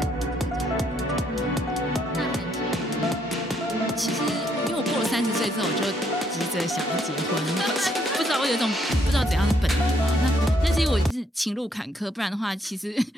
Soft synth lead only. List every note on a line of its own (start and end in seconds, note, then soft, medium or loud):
0.51 0.65 F#5 medium
0.71 0.76 E5 medium
0.80 0.86 E5 medium
1.09 1.16 D5 medium
1.67 1.73 F#5 medium
1.76 1.83 F#5 medium
1.96 2.04 E5 medium
2.06 2.12 E5 medium
2.15 2.22 E5 medium
3.03 3.16 F5 medium
3.61 3.74 F5 medium
3.80 3.86 E5 medium
3.89 3.96 E5 medium
4.19 4.26 D5 medium
4.28 4.56 E5 medium
4.58 4.63 D5 medium
4.67 4.73 D5 medium
5.05 5.20 A#4 medium
5.35 5.63 D5 medium
6.13 6.26 F#5 loud
6.71 6.84 F#5 medium
6.90 6.96 E5 medium
7.29 7.36 D5 medium
7.87 7.92 F#5 medium
7.95 8.02 F#5 medium
8.15 8.23 E5 medium
8.25 8.31 E5 medium
8.34 8.41 E5 medium
9.22 9.36 F#5 loud
9.80 9.94 F#5 medium
10.00 10.05 E5 medium
10.09 10.15 E5 medium
10.38 10.46 D5 medium
10.47 10.75 E5 medium
10.77 10.83 D5 medium
10.86 10.93 D5 medium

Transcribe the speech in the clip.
对，我觉得这还蛮重要的。嗯、那韩谦呢？我其实，因为我过了三十岁之后，我就急着想要结婚，不知道我有一种不知道怎样的本能哦。嗯、那那其实我是情路坎坷，不然的话，其实